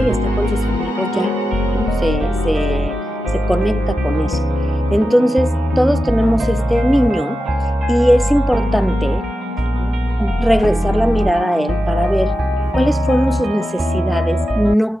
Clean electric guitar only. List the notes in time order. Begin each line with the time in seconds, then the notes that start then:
Already playing: C#4 G#4 C5
0.09 G#3
0.27 F#4
0.44 A#4
0.62 B3
0.79 F#4
0.98 A#4
1.15 G#3
1.33 F#4
1.51 A#4
1.68 B3
1.85 F#4
2.02 A#4
2.20 F3 G4
2.37 G#3
2.55 G4
2.71 G#3
2.90 G4
3.07 G#3
3.25 F3 G4
3.42 G#3
3.61 G4
3.80 G#3
3.98 G4
4.14 G#3
4.33 C#3 D#4
4.50 E3
4.68 D#4
4.86 E3
5.02 D#4
5.19 E3
5.37 C#3 D#4
5.55 E3
5.70 D#4
5.88 E3
6.05 D#4
6.22 E3
6.40 A#3 C5
6.58 C#4
6.75 C5
6.92 C#4
7.10 C5
7.27 C#4
7.46 A#3 C5
7.63 C#4
7.81 C5
7.99 C#4
8.17 C5
8.36 C#4
8.54 G#3 A#4
8.71 B3
8.88 A#4
9.06 B3
9.24 A#4
9.41 B3
9.57 G#3 A#4
9.76 B3
9.93 A#4
10.10 B3
10.28 A#4
10.45 B3
10.64 F3 G4
10.82 G#3
10.98 G4
11.16 G#3
11.34 G4
11.52 G#3
11.70 F3 G4
11.86 G#3
12.04 G4
12.23 G#3
12.39 G4
12.57 G#3
12.74 C#4 D#5
12.92 E4
13.09 D#5
13.27 E4
13.44 D#5
13.61 E4
13.79 C#4 D#5
13.97 E4
14.13 D#5
14.30 E4
14.48 D#5
14.65 E4